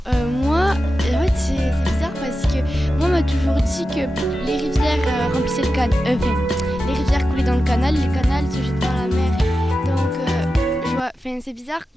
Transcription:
0.12 analog synth bass D2, clean electric guitar D3, kalimba D5, kick, closed hi-hat
0.42 analog synth bass D2, clean electric guitar A3, closed hi-hat
0.55 kalimba C#5
0.70 clean electric guitar C#4, closed hi-hat
0.84 kalimba D5
0.99 clean electric guitar A3, cross-stick, closed hi-hat
1.13 kalimba E5
1.28 analog synth bass C#2, clean electric guitar F#3, kick, closed hi-hat
1.57 analog synth bass D2, clean electric guitar B3, kalimba D5, closed hi-hat
1.72 clean electric guitar C#4
1.85 clean electric guitar A3, cross-stick, closed hi-hat
2.15 clean electric guitar C#4, kalimba C#5, closed hi-hat
2.44 analog synth bass D2, clean electric guitar D3, kalimba D5, kick, closed hi-hat
2.73 analog synth bass D2, clean electric guitar A3, closed hi-hat
2.89 kalimba C#5
3.01 clean electric guitar C#4, closed hi-hat
3.18 kalimba D5
3.31 clean electric guitar A3, closed hi-hat
3.47 kalimba E5
3.59 clean electric guitar F#3, kick, closed hi-hat
3.89 analog synth bass D2, clean electric guitar C#4, kalimba D5, closed hi-hat
4.16 clean electric guitar G3, kalimba C#5, cross-stick, closed hi-hat
4.22 synth keys F#4
4.33 clean electric guitar A3
4.47 clean electric guitar C#4, kalimba A4, closed hi-hat
4.76 analog synth bass D2, clean electric guitar D3 C#4, synth keys A4, kick, crash
4.90 shaker
5.06 clean electric guitar F#3, synth keys B4, closed hi-hat, shaker
5.19 analog synth bass E2, shaker
5.34 clean electric guitar A3, closed hi-hat, shaker
5.49 shaker
5.63 analog synth bass D2, clean electric guitar C#4, cross-stick, closed hi-hat, shaker
5.78 shaker
5.92 analog synth bass D3, clean electric guitar F#3, synth keys C#5, kick, closed hi-hat, shaker
6.08 shaker
6.20 analog synth bass D2, clean electric guitar A3, synth keys B4, closed hi-hat, shaker
6.35 shaker
6.49 analog synth bass E2, clean electric guitar F#3, cross-stick, closed hi-hat, shaker
6.64 shaker
6.79 analog synth bass C#2, clean electric guitar A3, synth keys A4, closed hi-hat, shaker
6.94 shaker
7.08 analog synth bass D2, clean electric guitar C#4, synth keys F#4, kick, closed hi-hat, shaker
7.22 shaker
7.36 analog synth bass D2, clean electric guitar F#3, closed hi-hat, shaker
7.52 shaker
7.66 clean electric guitar A3, closed hi-hat, shaker
7.81 shaker
7.95 analog synth bass E2, clean electric guitar C#4, closed hi-hat, shaker
8.10 shaker
8.23 analog synth bass D2, clean electric guitar F#3, kick, closed hi-hat, shaker
8.40 shaker
8.53 analog synth bass C#2, clean electric guitar A3, closed hi-hat, shaker
8.67 shaker
8.81 clean electric guitar F#3, synth keys F#4, cross-stick, closed hi-hat, shaker
8.96 shaker
9.11 analog synth bass D#2, clean electric guitar A3, closed hi-hat, shaker
9.26 shaker
9.40 analog synth bass E2, clean electric guitar E3 G4, synth keys A4, kick, closed hi-hat, shaker
9.54 shaker
9.68 clean electric guitar B3, synth keys B4, closed hi-hat, shaker
9.82 analog synth bass F#2, shaker
9.97 clean electric guitar D4, closed hi-hat, shaker
10.12 shaker
10.27 analog synth bass E2, clean electric guitar G4, cross-stick, closed hi-hat, shaker
10.42 shaker
10.55 analog synth bass E3, clean electric guitar B3, synth keys C#5, kick, closed hi-hat, shaker
10.71 shaker
10.84 analog synth bass E2, clean electric guitar D4, synth keys B4, closed hi-hat, shaker

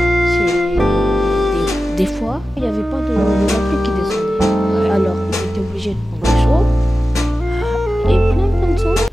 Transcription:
Already playing: upright bass A#1, grand piano F3 A3 C4 D4, alto saxophone F4
0.45 muted upright bass stroke, snare
0.75 upright bass G1, grand piano F3 A3 B3 D4, brush sweep
0.80 alto saxophone G4
1.67 snare, hi-hat pedal
1.72 alto saxophone D4
2.26 upright bass B1
2.57 upright bass C2, alto saxophone D#4, brush sweep
3.16 grand piano G3 A#3 D5
3.21 grand piano D#4
3.48 alto saxophone G4, snare, hi-hat pedal
4.07 alto saxophone A4, muted upright bass stroke, snare
4.39 upright bass F2, grand piano G3 A3 C4 D#4, brush sweep, snare
5.32 snare, hi-hat pedal
5.92 upright bass A1
6.22 upright bass A#1, grand piano F3 A3 C4, brush sweep, snare
6.27 grand piano D4
7.15 alto saxophone D4, snare, hi-hat pedal
7.40 alto saxophone F4
7.63 alto saxophone A#4
7.86 alto saxophone G#4
8.04 upright bass F1, grand piano A3 C4, brush sweep
8.11 alto saxophone A4
8.32 alto saxophone C4
8.53 alto saxophone F4
8.78 alto saxophone A4
8.96 snare, hi-hat pedal
9.01 alto saxophone A#4

